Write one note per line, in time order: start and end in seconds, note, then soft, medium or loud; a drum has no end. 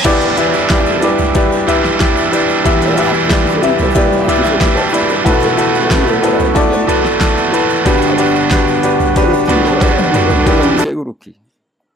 0.05 0.37 E2 medium
0.05 2.62 E2 medium
0.05 0.38 B2 medium
0.05 2.62 E3 medium
0.05 0.36 E3 medium
0.05 0.37 G3 medium
0.05 0.38 D4 medium
0.05 0.29 E4 loud
0.05 0.38 E4 loud
0.05 0.30 G4 loud
0.05 0.30 B4 loud
0.05 0.30 D5 loud
0.05 kick loud
0.05 closed hi-hat medium
0.05 crash medium
0.05 shaker medium
0.21 closed hi-hat medium
0.21 shaker soft
0.37 0.54 E3 medium
0.37 0.54 G3 medium
0.37 0.53 D4 medium
0.37 0.62 E4 medium
0.37 0.52 E4 medium
0.37 0.62 G4 medium
0.37 0.62 B4 medium
0.37 0.62 E5 loud
0.37 closed hi-hat medium
0.37 shaker soft
0.53 1.67 E3 soft
0.53 1.67 G3 medium
0.53 1.67 D4 medium
0.53 1.69 E4 medium
0.53 shaker medium
0.70 0.94 E4 medium
0.70 0.95 G4 medium
0.70 0.95 B4 medium
0.70 0.95 D5 medium
0.70 kick loud
0.70 snare loud
0.70 closed hi-hat loud
0.70 shaker medium
0.86 shaker soft
1.02 1.27 E4 medium
1.02 1.27 G4 medium
1.02 1.27 B4 medium
1.02 1.28 D5 medium
1.02 closed hi-hat medium
1.02 shaker soft
1.18 floor tom medium
1.18 shaker medium
1.35 1.59 E4 loud
1.35 1.60 G4 medium
1.35 1.60 B4 medium
1.35 1.60 D5 loud
1.35 kick loud
1.35 closed hi-hat medium
1.35 shaker medium
1.52 shaker soft
1.67 1.99 E3 medium
1.67 2.00 G3 medium
1.67 2.00 D4 medium
1.67 1.92 E4 medium
1.67 2.01 E4 medium
1.67 1.92 G4 medium
1.67 1.92 B4 medium
1.67 1.93 E5 medium
1.67 closed hi-hat medium
1.67 floor tom medium
1.67 shaker soft
1.84 snare soft
1.84 shaker soft
1.99 2.31 E3 medium
1.99 2.32 G3 medium
1.99 2.33 D4 medium
1.99 2.24 E4 medium
1.99 2.34 E4 medium
1.99 2.24 G4 medium
1.99 2.25 B4 medium
1.99 2.25 E5 medium
1.99 kick loud
1.99 snare medium
1.99 closed hi-hat medium
1.99 shaker medium
2.17 shaker medium
2.32 2.65 E3 medium
2.32 2.65 G3 medium
2.32 2.65 D4 medium
2.32 2.57 E4 medium
2.32 2.66 E4 medium
2.32 2.57 G4 medium
2.32 2.57 B4 medium
2.32 2.57 D5 medium
2.32 closed hi-hat medium
2.32 shaker medium
2.49 shaker soft
2.64 2.98 E2 loud
2.64 5.22 E2 medium
2.64 2.98 B2 loud
2.64 5.21 E3 medium
2.64 2.96 E3 medium
2.64 2.97 G3 loud
2.64 2.98 D4 loud
2.64 2.89 E4 loud
2.64 2.99 E4 medium
2.64 2.90 G4 loud
2.64 2.90 B4 loud
2.64 2.90 E5 loud
2.64 kick loud
2.64 closed hi-hat medium
2.64 shaker medium
2.81 closed hi-hat medium
2.81 shaker soft
2.96 3.14 E3 medium
2.96 3.15 G3 medium
2.96 3.14 D4 medium
2.96 3.22 E4 medium
2.96 3.13 E4 medium
2.96 3.22 G4 medium
2.96 3.23 B4 medium
2.96 3.23 E5 loud
2.96 closed hi-hat medium
2.96 shaker soft
3.14 4.27 E3 medium
3.14 4.27 G3 medium
3.14 4.28 D4 medium
3.14 4.30 E4 medium
3.14 shaker soft
3.29 3.54 E4 medium
3.29 3.55 G4 medium
3.29 3.55 B4 medium
3.29 3.55 D5 medium
3.29 kick loud
3.29 snare loud
3.29 closed hi-hat loud
3.29 shaker medium
3.47 shaker soft
3.62 3.87 E4 medium
3.62 3.87 G4 medium
3.62 3.88 B4 medium
3.62 3.88 E5 loud
3.62 closed hi-hat medium
3.62 shaker medium
3.79 floor tom medium
3.79 shaker soft
3.95 4.20 E4 loud
3.95 4.20 G4 loud
3.95 4.20 B4 loud
3.95 4.20 D5 loud
3.95 kick loud
3.95 closed hi-hat medium
3.95 shaker medium
4.12 shaker medium
4.27 4.58 E3 medium
4.27 4.59 G3 medium
4.27 4.60 D4 medium
4.27 4.52 E4 medium
4.27 4.61 E4 medium
4.27 4.52 G4 medium
4.27 4.52 B4 medium
4.27 4.43 D5 medium
4.27 4.42 E5 loud
4.27 closed hi-hat medium
4.27 floor tom medium
4.27 shaker soft
4.44 4.59 E5 medium
4.44 snare soft
4.44 shaker soft
4.59 4.91 E3 medium
4.59 4.92 G3 medium
4.59 4.94 D4 medium
4.59 4.84 E4 medium
4.59 4.94 E4 medium
4.59 4.85 G4 medium
4.59 4.85 B4 medium
4.59 4.85 E5 medium
4.59 4.76 G5 medium
4.59 kick loud
4.59 snare loud
4.59 closed hi-hat medium
4.59 shaker medium
4.77 4.92 A5 medium
4.77 shaker medium
4.92 5.25 E3 medium
4.92 5.26 G3 medium
4.92 5.26 D4 medium
4.92 5.17 E4 medium
4.92 5.27 E4 medium
4.92 5.17 G4 medium
4.92 5.17 B4 medium
4.92 5.18 D5 medium
4.92 5.23 B5 medium
4.92 closed hi-hat medium
4.92 shaker medium
5.09 shaker soft
5.25 7.82 B1 medium
5.25 7.82 B2 medium
5.25 5.58 B2 medium
5.25 5.56 E3 medium
5.25 5.57 A3 medium
5.25 5.58 B3 loud
5.25 5.50 E4 loud
5.25 5.50 F#4 loud
5.25 5.59 F#4 loud
5.25 5.50 A4 loud
5.25 5.50 B4 loud
5.25 kick loud
5.25 closed hi-hat loud
5.25 shaker medium
5.42 closed hi-hat soft
5.42 shaker soft
5.57 5.74 E3 medium
5.57 5.75 A3 medium
5.57 5.73 B3 medium
5.57 5.82 E4 medium
5.57 5.82 F#4 medium
5.57 5.72 F#4 medium
5.57 5.83 A4 medium
5.57 5.83 B4 medium
5.57 closed hi-hat medium
5.57 shaker medium
5.73 6.87 A3 soft
5.73 6.89 B3 medium
5.73 6.89 F#4 medium
5.73 shaker soft
5.90 6.15 E4 medium
5.90 6.15 F#4 medium
5.90 6.15 A4 medium
5.90 6.15 B4 medium
5.90 kick loud
5.90 snare loud
5.90 closed hi-hat loud
5.90 shaker medium
6.07 shaker soft
6.22 6.47 E4 loud
6.22 6.47 F#4 medium
6.22 6.48 A4 medium
6.22 6.48 B4 loud
6.22 closed hi-hat medium
6.22 shaker medium
6.40 floor tom medium
6.40 shaker medium
6.55 6.80 E4 loud
6.55 6.80 F#4 loud
6.55 6.80 A4 loud
6.55 6.81 D5 loud
6.55 kick loud
6.55 closed hi-hat medium
6.55 shaker medium
6.73 shaker medium
6.87 7.19 E3 medium
6.87 7.20 A3 medium
6.87 7.21 B3 medium
6.87 7.12 E4 medium
6.87 7.12 F#4 medium
6.87 7.21 F#4 medium
6.87 7.13 A4 medium
6.87 7.13 B4 loud
6.87 closed hi-hat medium
6.87 floor tom medium
6.87 shaker soft
7.05 snare soft
7.05 shaker soft
7.20 7.52 E3 medium
7.20 7.53 A3 medium
7.20 7.54 B3 medium
7.20 7.45 E4 medium
7.20 7.45 F#4 medium
7.20 7.54 F#4 medium
7.20 7.45 A4 medium
7.20 7.45 D5 medium
7.20 kick loud
7.20 snare medium
7.20 closed hi-hat medium
7.20 shaker medium
7.37 shaker soft
7.52 7.85 E3 medium
7.52 7.85 A3 medium
7.52 7.85 B3 medium
7.52 7.77 E4 medium
7.52 7.78 F#4 medium
7.52 7.86 F#4 medium
7.52 7.78 A4 medium
7.52 7.78 B4 medium
7.52 closed hi-hat medium
7.52 shaker soft
7.69 shaker soft
7.85 10.42 G1 medium
7.85 10.42 G2 medium
7.85 8.17 G3 medium
7.85 8.17 B3 medium
7.85 8.10 D4 loud
7.85 8.18 D4 loud
7.85 8.10 F#4 loud
7.85 8.19 F#4 loud
7.85 8.10 G4 loud
7.85 8.11 B4 loud
7.85 kick loud
7.85 closed hi-hat loud
7.85 shaker medium
8.02 closed hi-hat soft
8.02 shaker medium
8.18 8.34 G3 medium
8.18 8.35 B3 medium
8.18 8.42 D4 medium
8.18 8.34 D4 medium
8.18 8.43 F#4 medium
8.18 8.33 F#4 medium
8.18 8.43 G4 medium
8.18 8.43 B4 loud
8.18 closed hi-hat medium
8.18 shaker medium
8.34 9.49 B3 medium
8.34 9.49 D4 medium
8.34 9.48 F#4 medium
8.34 shaker soft
8.51 8.75 D4 medium
8.51 8.75 F#4 medium
8.51 8.76 G4 medium
8.51 8.76 B4 medium
8.51 kick loud
8.51 snare loud
8.51 closed hi-hat loud
8.51 shaker medium
8.68 shaker medium
8.83 9.08 D4 medium
8.83 9.08 F#4 medium
8.83 9.08 G4 medium
8.83 9.08 B4 loud
8.83 closed hi-hat medium
8.83 shaker medium
9.00 floor tom medium
9.00 shaker medium
9.16 9.40 D4 loud
9.16 9.41 F#4 loud
9.16 9.41 G4 loud
9.16 9.41 B4 loud
9.16 kick loud
9.16 closed hi-hat medium
9.16 shaker medium
9.34 shaker medium
9.48 9.79 G3 medium
9.48 9.80 B3 medium
9.48 9.73 D4 medium
9.48 9.81 D4 medium
9.48 9.73 F#4 medium
9.48 9.82 F#4 medium
9.48 9.73 G4 medium
9.48 9.73 B4 medium
9.48 closed hi-hat medium
9.48 floor tom medium
9.48 shaker soft
9.65 snare soft
9.65 shaker soft
9.80 10.12 G3 medium
9.80 10.13 B3 medium
9.80 10.05 D4 medium
9.80 10.14 D4 medium
9.80 10.05 F#4 medium
9.80 10.15 F#4 medium
9.80 10.06 G4 medium
9.80 10.06 B4 medium
9.80 kick loud
9.80 snare medium
9.80 closed hi-hat medium
9.80 shaker medium
9.98 high tom medium
9.98 shaker soft
10.13 10.46 G3 medium
10.13 10.47 B3 medium
10.13 10.38 D4 medium
10.13 10.47 D4 medium
10.13 10.38 F#4 medium
10.13 10.47 F#4 medium
10.13 10.38 G4 medium
10.13 10.39 B4 medium
10.13 closed hi-hat medium
10.13 mid tom medium
10.13 shaker medium
10.30 floor tom loud
10.30 shaker soft
10.45 10.84 E2 medium
10.45 10.79 E2 medium
10.45 10.79 B2 medium
10.45 10.84 E3 medium
10.45 10.77 E3 medium
10.45 10.78 G3 loud
10.45 10.70 D4 loud
10.45 10.79 D4 medium
10.45 10.71 E4 medium
10.45 10.79 E4 medium
10.45 10.71 G4 loud
10.45 10.71 B4 loud
10.45 kick loud
10.45 closed hi-hat loud
10.45 shaker medium
10.62 closed hi-hat medium
10.62 shaker soft
10.78 10.84 E3 medium
10.78 10.84 G3 medium
10.78 10.84 D4 medium
10.78 10.84 E4 medium
10.78 10.84 G4 medium
10.78 10.84 A4 medium
10.78 closed hi-hat medium
10.78 shaker soft